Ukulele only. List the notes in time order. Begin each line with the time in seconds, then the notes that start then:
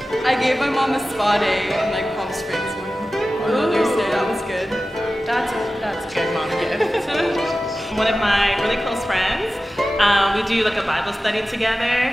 0.09 D4 G4 A4 B4
0.46 D4 G4 A4
0.70 D4 G4 A4 B4
1.30 D4 G4 A4 B4
1.91 D4 G4 A4 B4
2.27 D4 G4 A4
2.51 D4 E4 G4 B4
2.88 D4 E4 B4
3.12 D4 E4 G4 B4
3.73 D4 E4 G4 B4
4.09 D4 E4 B4
4.70 D4 E4 B4
4.93 C4 E4 G4 A4
5.54 C4 E4 G4 A4
6.14 C4 E4 G4 A4
6.51 C4 E4 A4
7.11 C4 E4 A4
7.35 C4 E4 G4 B4
7.95 C4 E4 G4 B4
8.57 C4 E4 G4 B4
8.93 C4 E4 B4
9.53 C4 E4 B4
9.77 E4 F#4 A4 D5